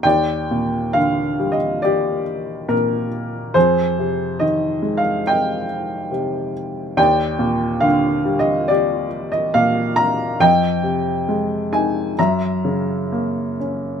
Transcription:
<<
  \new Staff \with { instrumentName = "Upright piano" } { \time 4/4 \key ees \major \tempo 4 = 69 << { g''4 \tuplet 3/2 { f''4 ees''8 } d''4 bes'4 | c''4 \tuplet 3/2 { ees''4 f''8 } g''4. r8 | g''4 \tuplet 3/2 { f''4 ees''8 } d''8. ees''16 f''8 bes''8 | g''4. aes''8 bes''4. r8 | } \\ { d''2 g'2 | aes'2 ees''2 | d''2 g'2 | ees''2 fes''2 | } >> }
  \new Staff \with { instrumentName = "Upright piano" } { \clef bass \time 4/4 \key ees \major ees,8 bes,8 d8 g4. bes,4 | f,8 c8 ees8 aes4. c4 | ees,8 bes,8 d8 g4. bes,4 | f,8 c8 aes8 ees'8 ges,8 des8 bes8 des'8 | }
>>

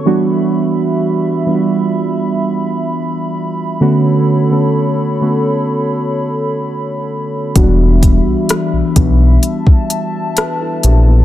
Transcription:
<<
  \new Staff \with { instrumentName = "Analog synth pad" } { \time 4/4 \key e \dorian \tempo 4 = 64 << { b''1~ | b''1~ | b''2 a''2 | } \\ { <g e''>1 | <a' cis''>1 | <g e''>1 | } >> }
  \new Staff \with { instrumentName = "Synth keys" } { \time 4/4 \key e \dorian <e g b d' fis'>4~ <e g b d' fis'>16 r16 <e g b d' f' fis'>4. r4 | <d a b cis' fis'>8 r16 <d a b cis' a'>8 r16 <d a b cis' fis'>4. r4 | <e fis g b d' fis'>4~ <e fis g b d' fis'>16 r16 <e g b d' fis'>4. <fis' b'>16 <e' a'>16 <d' g'>16 <b e'>16 | }
  \new Staff \with { instrumentName = "Analog synth bass" } { \clef bass \time 4/4 \key e \dorian r1 | r1 | e,,8. b,,16 r16 b,,16 b,,8 r4. ais,,8 | }
  \new DrumStaff \with { instrumentName = "Drums" } \drummode { \time 4/4 r4 r4 r4 r4 | r4 r4 r4 r4 | <hh bd>8 <hh bd>8 <hh ss>8 <hh bd>8 hh16 bd16 hh8 <hh ss>8 hh8 | }
>>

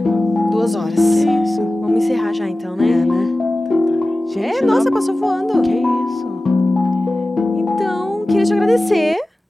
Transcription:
<<
  \new Staff \with { instrumentName = "Steel tongue drum" } { \time 6/8 \key e \major \tempo 4. = 66 << { <b' gis''>8 gis''4. fis''8 gis'8~ | gis'8 c'''4. c'''8 e''8~ | e''8 c'''4. c'''8 fis''8~ | fis''8 b''4. gis''8 b'8~ |
b'8 gis''4. fis''8 gis'8 | } \\ { e'4. e'4. | e'4. b4. | e'4. cis'4. | e'4. fis4. |
e'4. e'4. | } >> }
  \new Staff \with { instrumentName = "Steel tongue drum" } { \time 6/8 \key e \major gis4 r8 gis4 r8 | r4. e'4 r8 | fis'4 r8 fis'4 r8 | b4 r8 b4 r8 |
gis4 r8 gis4 r8 | }
>>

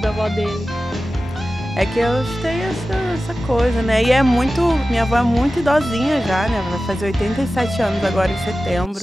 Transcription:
<<
  \new Staff \with { instrumentName = "Lead electric guitar" } { \time 4/4 \key f \lydian \tempo 4 = 135 aes''8 f''8 d''8 c''8 r4 aes''4 | a''8 a'4 r2 r8 | r4 g''4 a''8 g''4 r8 | r4 e''4 gis''8 b''4 r8 |
r4 e''4 f''8 f''4 r8 | }
  \new Staff \with { instrumentName = "Clean electric guitar" } { \time 4/4 \key f \lydian f,4 c'8 f'8 aes8 c'8 f'8 c'8 | a,4 c'8 e'8 a8 c'8 e'8 c'8 | c4 c'8 g'8 g8 c'8 g'8 c'8 | e,4 b8 e'8 gis8 b8 e'8 b8 |
f,4 c'8 f'8 aes8 c'8 f'8 c'8 | }
  \new Staff \with { instrumentName = "Overdriven electric guitar" } { \clef bass \time 4/4 \key f \lydian <f aes c'>8 <f aes>8 <f aes>8 <f aes c'>8 <f aes>8 <f aes c'>8 <f aes>8 <f aes>8 | <a, e a>8 <a, e>8 <a, e>8 <a, e a>8 <a, e>8 <a, e a>8 <a, e>8 <a, e>8 | <c g c'>8 <c g>8 <c g>8 <c g c'>8 <c g>8 <c g c'>8 <c g>8 <c g>8 | <e gis b>8 <e gis>8 <e gis>8 <e gis b>8 <e gis>8 <e gis b>8 <e gis>8 <e gis>8 |
<f aes c'>8 <f aes>8 <f aes>8 <f aes c'>8 <f aes>8 <f aes c'>8 <f aes>8 <f aes>8 | }
  \new Staff \with { instrumentName = "Distorted electric guitar" } { \clef bass \time 4/4 \key f \lydian r1 | <a, e a>8 <a, e>8 <a, e>8 <a, e a>8 <a, e>8 <a, e a>8 <a, e>8 <a, e>8 | <c g c'>8 <c g>8 <c g>8 <c g c'>8 <c g>8 <c g c'>8 <c g>8 <c g>8 | <e, b, e>8 <e, b,>8 <e, b,>8 <e, b, e>8 <e, b,>8 <e, b, e>8 <e, b,>8 <e, b,>8 |
<f, c f>8 <f, c>8 <f, c>8 <f, c f>8 <f, c>8 <f, c f>8 <f, c>8 <f, c>8 | }
  \new Staff \with { instrumentName = "Picked electric bass" } { \clef bass \time 4/4 \key f \lydian f,,8 f,,8 f,,8 f,,8 f,,8 f,,8 f,,8 aes,,8 | a,,8 a,,8 a,,8 a,,8 a,,8 a,,8 a,,8 b,,8 | c,8 c,8 c,8 c,8 c,8 c,8 c,8 f,8 | e,,8 e,,8 e,,8 e,,8 e,,8 e,,8 e,,8 e,,8 |
f,,8 f,,8 f,,8 f,,8 f,,8 f,,8 f,,8 b,,8 | }
  \new DrumStaff \with { instrumentName = "Drums" } \drummode { \time 4/4 <hho bd>4 hho4 <hho sn>8 bd8 hho4 | <hho bd>4 hho8. sn16 <hho sn>8 bd8 hho4 | <hho bd>4 hho4 <hho sn>8 bd8 hho4 | <hho bd>4 hho4 <hho sn>8 bd8 hho4 |
<hho bd>4 hho8. sn16 <hho sn>8 bd8 hho4 | }
>>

